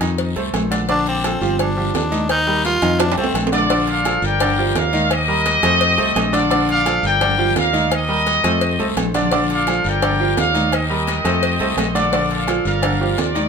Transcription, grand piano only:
0.01 D#3 D#4 D#5
0.36 A3 A4 C5
0.71 D3 D4 D5
0.89 D3 D4 D5
1.24 F3 F4 A4
1.41 F3 F4 G4
1.77 F3 F4 G4
2.11 D#3 D#4 D#5
2.47 G3 G4 A#4
2.82 D#3 D#4 D#5
3.18 A3 A4 C5
3.52 D3 D4 D5
3.70 D3 D4 D5
4.05 F3 F4 A4
4.41 D3 D4 D5
4.58 F3 F4 G4
4.93 D#3 D#4 D#5
5.28 G3 G4 A#4
5.63 A3 A4 C5
5.98 A3 A4 C5
6.33 D3 D4 D5
6.50 D3 D4 D5
6.86 F3 F4 A4
7.21 D3 D4 D5
7.38 F3 F4 G4
7.73 D#3 D#4 D#5
8.08 G3 G4 A#4
8.44 A3 A4 C5
8.79 A3 A4 C5
9.14 D3 D4 D5
9.32 D3 D4 D5
9.67 F3 F4 A4
10.02 D3 D4 D5
10.19 F3 F4 G4
10.54 D#3 D#4 D#5
10.90 G3 G4 A#4
11.25 A3 A4 C5
11.60 A3 A4 C5
11.95 D3 D4 D5
12.13 D3 D4 D5
12.47 F3 F4 A4
12.82 D3 D4 D5
13.00 F3 F4 G4
13.35 D#3 D#4 D#5

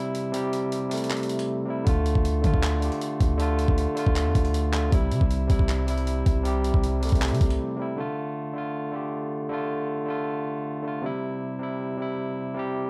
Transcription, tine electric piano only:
Already playing: C3 G3 E4
0.32 C3 G3
0.36 G4
0.89 C3 G3
0.93 A3
1.66 C3 G3
1.70 E4
1.84 D3 A3
1.89 F4
2.42 D3 A3
2.46 F4
2.80 D3 A3
2.84 G4
3.37 D3 A3
3.42 F4
3.94 D3 A3
3.99 F4
4.72 D3 A3
4.76 F4
4.90 C3 G3
4.94 E4
5.47 C3 G3
5.51 E4
5.86 C3 G3
5.90 E4
6.43 C3 G3
6.48 G4
7.00 C3 G3
7.05 A3
7.77 C3 G3
7.82 E4
7.96 D3 A3
8.00 F4
8.54 D3 A3
8.58 F4
8.91 D3 A3
8.96 G4
9.49 D3 A3
9.53 F4
10.06 D3 A3
10.10 F4
10.83 D3 A3
10.88 F4
11.02 C3 G3
11.06 E4
11.59 C3 G3
11.63 E4
11.97 C3 G3
12.02 E4
12.55 C3 G3
12.59 G4

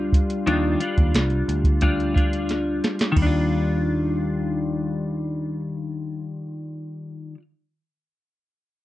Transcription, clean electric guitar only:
Already playing: G3 D4 F4
0.47 D#3 G3 D4 F4
0.80 G3 D4 F4
1.82 G3 D4 F4
2.14 G3 D4 F4
3.12 D#3
3.18 G3
3.22 D4
3.27 F4

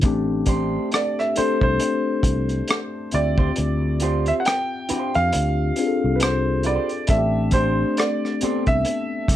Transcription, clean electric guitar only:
0.47 D4 G4 C5
0.92 muted clean electric guitar stroke
1.37 D4 G4 C5
3.39 F4 G4 C5
4.02 F4 G4 C5
4.45 muted clean electric guitar stroke
4.89 F4 G4 C5
6.21 muted clean electric guitar stroke
6.65 F4 G4 C5
7.54 D4 G4 C5
7.98 muted clean electric guitar stroke
8.43 D4 G4 C5

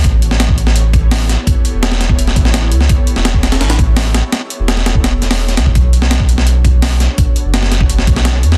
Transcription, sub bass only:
0.04 A1
1.74 E1
2.36 A1
2.72 C#2
3.16 E1
3.61 A1
3.79 A1
4.59 E1
5.22 E1
5.58 C#2
5.75 B1
7.45 F#1
8.07 B1
8.43 E2

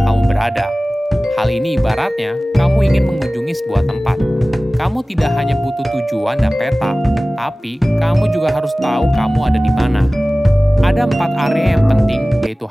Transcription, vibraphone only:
Already playing: F5
0.59 D5
1.24 C5
1.91 A#4
2.56 D5
2.85 B4
2.90 C5
3.23 A#4
3.89 A4
5.21 F5
5.86 D5
6.51 C5
6.85 F5
7.84 D5
8.17 D#5
8.82 F5
9.15 F#5
10.13 D5
11.13 F5
11.42 D#5
11.46 E5
12.13 D5

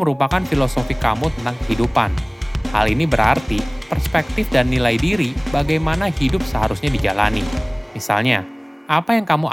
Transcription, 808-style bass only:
0.54 D1
0.90 D1
1.24 D1
1.61 D1
2.07 B1
2.41 D1
2.78 D1
3.12 D1
3.48 D1
3.95 B1
4.29 E1
4.65 E1
5.00 E1
5.36 E1
5.83 D1
6.16 E1
6.53 E1
6.87 E1
7.23 E1
7.57 E1

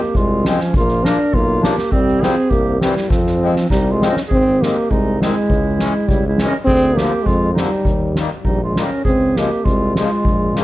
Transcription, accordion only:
0.47 F3 G#3 C4
1.04 F3 A#3 D4
1.62 F3 A#3 D4
2.21 F3 G3 C4
2.81 E3 G3 C4
3.42 F3 G#3 C4
4.01 F3 G#3 C4
4.63 D#3 G#3 C4
5.21 D#3 G#3 C4
5.80 E3 G#3 C#4
6.41 E3 G#3 C#4
7.00 D3 F3 A#3
7.56 D3 F3 A#3
8.17 D#3 G3 A#3
8.76 D#3 G3 A#3
9.37 C#3 F3 G#3
9.97 C#3 F3 G#3
10.56 C#3 F3 A#3

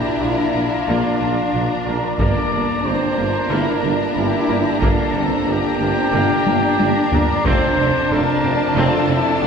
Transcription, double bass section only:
0.23 A#1
0.55 A#1
0.88 A#1
1.20 A#1
1.53 A#1
1.86 A#1
2.19 G1
2.51 G1
2.85 G1
3.18 G1
3.50 G1
3.83 G1
4.16 G1
4.49 G1
4.81 G1
5.14 G1
5.47 G1
5.80 G1
6.13 G1
6.47 G1
6.80 G1
7.14 G1
7.45 F1
7.78 F1
8.11 F1
8.43 F1
8.76 F1
9.09 F1
9.42 F1

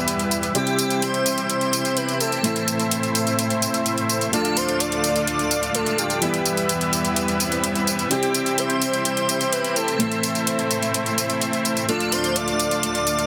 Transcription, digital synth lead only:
0.55 G4
1.02 C5
1.49 C5
1.97 B4
2.21 A4
4.33 A4
4.57 C5
4.80 D5
5.27 D5
5.75 A4
5.98 G4
8.11 G4
8.58 C5
9.06 C5
9.52 B4
9.76 A4
11.89 A4
12.12 C5
12.36 D5
12.83 D5

